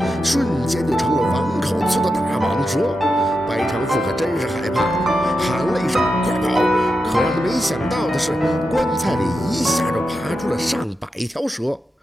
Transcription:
<<
  \new Staff \with { instrumentName = "Grand piano" } { \time 2/4 \key e \minor \tempo 4 = 100 <g' e'' g''>4. <a' a''>8 | <b' b''>4 <a' fis'' a''>4 | <b' g'' b''>4 <a' a''>4 | <g' e'' g''>8 <c'' g'' c'''>4. |
<c'' a'' c'''>8 <d'' d'''>4. | <dis'' b'' dis'''>4 <b' fis'' b''>4 | <c'' g'' c'''>4. <dis' dis''>8 | <e' b' e''>8 <a' a''>8 <b' g'' b''>4 |
\key e \major <cis'' cis'''>2 | }
  \new Staff \with { instrumentName = "Grand piano" } { \clef bass \time 2/4 \key e \minor <e,, e,>16 e16 b16 g16 e16 b16 e'16 g16 | <fis,, fis,>16 a16 d'16 a16 fis16 a16 d'16 a16 | <g,, g,>16 g16 d'16 g16 d'16 g16 g'16 d'16 | c,16 g16 e'16 g16 g,16 g16 c'16 g16 |
a,,16 fis16 e'16 c'16 fis16 e'16 fis'16 c'16 | b,,16 fis16 dis'16 a'16 fis'16 a'16 fis'16 a16 | c,16 e16 e'16 g'16 b,,16 dis16 b16 dis16 | <e,, e,>16 e16 b16 e16 b,16 e16 g16 e16 |
\key e \major <e,, e,>16 b16 e'16 b16 gis16 b16 e16 b16 | }
>>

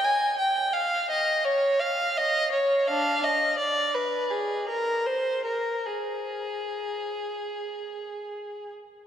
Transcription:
\new Staff \with { instrumentName = "Violin" } { \time 4/4 \key aes \major \tempo 4 = 82 aes''8 g''8 f''8 ees''8 des''8 f''8 ees''8 des''8 | <d' f''>8 ees''8 d''8 ces''8 aes'8 bes'8 c''8 bes'8 | aes'2.~ aes'8 r8 | }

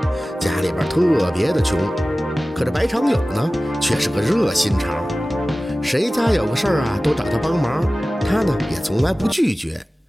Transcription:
<<
  \new Staff \with { instrumentName = "Analog polysynth" } { \time 4/4 \key f \mixolydian \tempo 4 = 77 <ees' g' bes' c''>8 <ees' g' bes' c''>8. <ees' g' bes' c''>8. <ees' g' bes' c''>8. <ees' g' bes' c''>16 r8. <d' f' a' c''>16~ | <d' f' a' c''>8 <d' f' a' c''>8. <d' f' a' c''>8. <d' f' a' c''>8. <d' f' a' c''>16 r8. <ees' f' aes' c''>16~ | <ees' f' aes' c''>8 <ees' f' aes' c''>8. <ees' f' aes' c''>8. <ees' f' aes' c''>8. <ees' f' aes' c''>16 r8. <ees' g' bes' d''>16 | }
  \new Staff \with { instrumentName = "Clean electric guitar" } { \time 4/4 \key f \mixolydian r8 <ees' f' bes'>16 r8 <ees' f' bes'>16 r4 <ees' f' bes'>4 r8 | r8 <d' f' c''>16 r8 <d' f' a'>16 r4 <d' f' c''>4 r8 | r8 <ees' f' c''>16 r8 <ees' f' bes'>16 r4 <ees' f' bes'>4 r8 | }
  \new Staff \with { instrumentName = "Analog synth pad" } { \time 4/4 \key f \mixolydian << { <f ees' g' bes'>1 | <f d'>1 | <des ees f'>1 | } \\ { c'1~ | c'1 | aes1 | } >> }
  \new Staff \with { instrumentName = "Fingered electric bass" } { \clef bass \time 4/4 \key f \mixolydian r8 f,8 f,4~ f,16 r16 f,,16 ees,8 f,16 r8 | r8 d,8 d,4~ d,16 r16 a,,16 c,8 d,16 r8 | r8 des,8 des,4~ des,16 r16 aes,,16 aes,,8 r16 aes,,16 f,16 | }
  \new DrumStaff \with { instrumentName = "Drums" } \drummode { \time 4/4 <hh bd>16 hh16 hh16 hh16 <hh sn>16 hh16 hh16 hh16 <hh bd>16 <hh sn>16 <hh bd>16 hh16 <hh sn>16 hh16 <hh bd>16 hh16 | <hh bd>16 hh16 hh16 hh16 <hh sn>16 hh16 hh16 hh16 <hh bd>16 hh16 hh16 hh16 <hh sn>16 hh16 hh16 hh16 | <hh bd>16 hh16 hh16 hh16 <hh sn>16 hh16 hh16 hh16 <hh bd>16 <hh sn>16 <hh bd>16 hh16 <hh sn>16 hh16 <hh bd>16 hh16 | }
>>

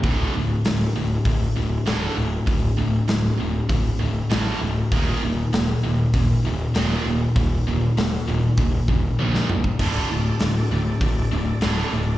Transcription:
<<
  \new Staff \with { instrumentName = "Tonewheel organ" } { \time 4/4 \key ees \lydian \tempo 4 = 98 r1 | r1 | r1 | r1 |
<d' a' d''>1 | }
  \new Staff \with { instrumentName = "Distorted electric guitar" } { \clef bass \time 4/4 \key ees \lydian <d, a, d>8 <d, a,>8 <d, a,>8 <d, a,>8 <d, a,>8 <d, a,>8 <d, a, d>8 <d, a,>8 | <d, a,>8 <d, a,>8 <d, a,>8 <d, a,>8 <d, a,>8 <d, a,>8 <d, a, d>8 <d, a,>8 | <ees, bes, ees>8 <ees, bes,>8 <ees, bes,>8 <ees, bes,>8 <ees, bes,>8 <ees, bes,>8 <ees, bes, ees>8 <ees, bes,>8 | <ees, bes,>8 <ees, bes,>8 <ees, bes,>8 <ees, bes,>8 <ees, bes,>8 <ees, bes,>8 <ees, bes, ees>8 <ees, bes,>8 |
<d, a, d>8 <d, a,>8 <d, a,>8 <d, a,>8 <d, a,>8 <d, a,>8 <d, a, d>8 <d, a,>8 | }
  \new Staff \with { instrumentName = "Overdriven electric guitar" } { \clef bass \time 4/4 \key ees \lydian <d, a, d>8 <d, a,>8 <d, a,>8 <d, a,>8 <d, a,>8 <d, a,>8 <d, a, d>8 <d, a,>8 | <d, a,>8 <d, a,>8 <d, a,>8 <d, a,>8 <d, a,>8 <d, a,>8 <d, a, d>8 <d, a,>8 | <ees, bes, ees>8 <ees, bes,>8 <ees, bes,>8 <ees, bes,>8 <ees, bes,>8 <ees, bes,>8 <ees, bes, ees>8 <ees, bes,>8 | <ees, bes,>8 <ees, bes,>8 <ees, bes,>8 <ees, bes,>8 <ees, bes,>8 <ees, bes,>8 <ees, bes, ees>8 <ees, bes,>8 |
<d, a, d>8 <d, a,>8 <d, a,>8 <d, a,>8 <d, a,>8 <d, a,>8 <d, a, d>8 <d, a,>8 | }
  \new Staff \with { instrumentName = "Picked electric bass" } { \clef bass \time 4/4 \key ees \lydian d,,8 d,,8 d,,8 d,,8 d,,8 d,,8 d,,8 d,,8 | d,,8 d,,8 d,,8 d,,8 d,,8 d,,8 a,,8 d,,8 | ees,,8 ees,,8 ees,,8 ees,,8 ees,,8 ees,,8 ees,,8 ees,,8 | ees,,8 ees,,8 ees,,8 ees,,8 ees,,8 ees,,8 bes,,8 c,8 |
d,,8 d,,8 d,,8 d,,8 d,,8 d,,8 d,,8 d,,8 | }
  \new DrumStaff \with { instrumentName = "Drums" } \drummode { \time 4/4 <hho bd>4 <hho sn>4 <hho bd>4 <hho sn>4 | <hho bd>4 <hho sn>4 <hho bd>4 <hho sn>4 | <hho bd>4 <hho sn>4 <hho bd>4 <hho sn>4 | <hho bd>4 <hho sn>4 <hho bd>8 bd8 tommh16 sn16 toml16 bd16 |
<cymc hho bd>4 <hho sn>4 <hho bd>4 <hho sn>4 | }
>>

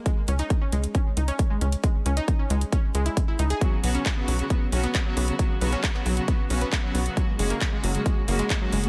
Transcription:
<<
  \new Staff \with { instrumentName = "Synth pluck" } { \time 4/4 \key b \major \tempo 4 = 135 gis16 r16 cis'16 dis'16 r16 cis'16 gis16 r16 cis'16 r16 dis'16 cis'16 r16 gis16 cis'16 r16 | gis16 r16 cis'16 dis'16 r16 cis'16 gis16 r16 cis'16 r16 gis16 e'16 r16 e'16 dis'16 gis'16 | fis16 r16 b16 cis'16 r16 b16 fis16 r16 b16 r16 cis'16 b16 r16 fis16 b16 r16 | fis16 r16 b16 cis'16 r16 b16 fis16 r16 b16 r16 cis'16 b16 r16 fis16 b16 r16 |
fis16 r16 gis16 ais16 r16 gis16 fis16 r16 gis16 r16 ais16 gis16 r16 fis16 gis16 r16 | }
  \new Staff \with { instrumentName = "String section" } { \time 4/4 \key b \major r1 | r1 | <cis fis b fis'>8 <cis fis b fis'>8 <cis fis b fis'>16 <cis fis b fis'>8 <cis fis b fis'>16 <cis fis b fis'>8 <cis fis b fis'>8 <cis fis b fis'>16 <cis fis b fis'>8 <cis fis b fis'>16 | <cis fis b fis'>8 <cis fis b fis'>8 <cis fis b fis'>16 <cis fis b fis'>8 <cis fis b fis'>16 <cis fis b fis'>8 <cis fis b fis'>8 <cis fis b fis'>16 <cis fis b fis'>8 <cis fis b fis'>16 |
<cis gis ais fis'>8 <cis gis ais fis'>8 <cis gis ais fis'>16 <cis gis ais fis'>8 <cis gis ais fis'>16 <cis gis ais fis'>8 <cis gis ais fis'>8 <cis gis ais fis'>16 <cis gis ais fis'>8 <cis gis ais fis'>16 | }
  \new Staff \with { instrumentName = "Analog synth bass" } { \clef bass \time 4/4 \key b \major r8 cis,8 r8 cis,8 r8 cis,8 r8 cis,8 | r8 cis,8 r8 cis,8 r8 cis,8 r8 cis,8 | r8 b,,8 r8 b,,8 r8 b,,8 r8 b,,8 | r8 b,,8 r8 b,,8 r8 b,,8 r8 b,,8 |
r8 fis,,8 r8 fis,,8 r8 fis,,8 r8 fis,,8 | }
  \new DrumStaff \with { instrumentName = "Drums" } \drummode { \time 4/4 <hh bd>8 hh16 hh16 <hh bd>8 hh16 hh16 <hh bd>8 hh16 hh16 <hh bd>8 hh16 hh16 | <hh bd>8 hh16 hh16 <hh bd>8 hh16 hh16 <hh bd>8 hh16 hh16 <hh bd>8 hh16 hh16 | <hh bd>8 hho16 hh16 <hc hh bd>8 hho16 hh16 <hh bd>8 hho16 hh16 <hc hh bd>8 hho16 hh16 | <hh bd>8 hho16 hh16 <hc hh bd>16 hc16 hho16 hh16 <hh bd>8 hho16 hh16 <hc hh bd>8 hho16 hh16 |
<hh bd>8 hho16 hh16 <hc hh bd>8 hho16 hh16 <hh bd>8 hho16 hh16 <hc hh bd>8 hho16 hh16 | }
>>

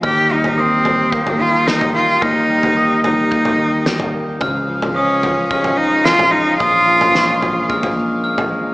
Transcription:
<<
  \new Staff \with { instrumentName = "Glockenspiel" } { \time 4/4 \key ees \mixolydian \tempo 4 = 110 f'''4 ees'''4 g'''4 g'''4 | f'''4 ees'''4 g'''4 g'''4 | f'''4 ees'''4 f'''4 f'''4 | ees'''4 des'''4 f'''4 f'''4 | }
  \new Staff \with { instrumentName = "String section" } { \time 4/4 \key ees \mixolydian << { <ees' g''>1~ | <ees' g''>1 | <des' f''>1~ | <des' f''>1 | } \\ { <g' bes'>1~ | <g' bes'>1 | <aes' c''>1 | <aes' bes'>1 | } >> }
  \new Staff \with { instrumentName = "Cello" } { \time 4/4 \key ees \mixolydian g'8 ees'8 c'4 bes8 f'8 ees'8 f'8 | ees'4. ees'2 r8 | r4 des'4 des'8 ees'8 f'8 ees'8 | f'2 r2 | }
  \new Staff \with { instrumentName = "Clean electric guitar" } { \clef bass \time 4/4 \key ees \mixolydian ees8 g8 bes8 g8 bes8 ees8 g8 bes8 | ees8 g8 bes8 g8 bes8 ees8 g8 bes8 | des8 f8 aes8 f8 aes8 des8 f8 aes8 | bes,8 f8 aes8 f8 aes8 bes,8 f8 aes8 | }
  \new Staff \with { instrumentName = "Fingered electric bass" } { \clef bass \time 4/4 \key ees \mixolydian ees,1 | ees,1 | des,1 | bes,,1 | }
  \new DrumStaff \with { instrumentName = "Drums" } \drummode { \time 4/4 <bd tomfh>8. tomfh16 r8 tomfh8 bd16 tomfh8. sn16 tomfh8. | <bd tomfh>8. tomfh16 r8 tomfh8 bd16 tomfh8. sn16 tomfh8. | <bd tomfh>8. tomfh16 r8 tomfh8 bd16 tomfh8. sn16 tomfh8. | <bd tomfh>8. tomfh16 sn8 tomfh8 bd16 tomfh8. r16 tomfh8. | }
>>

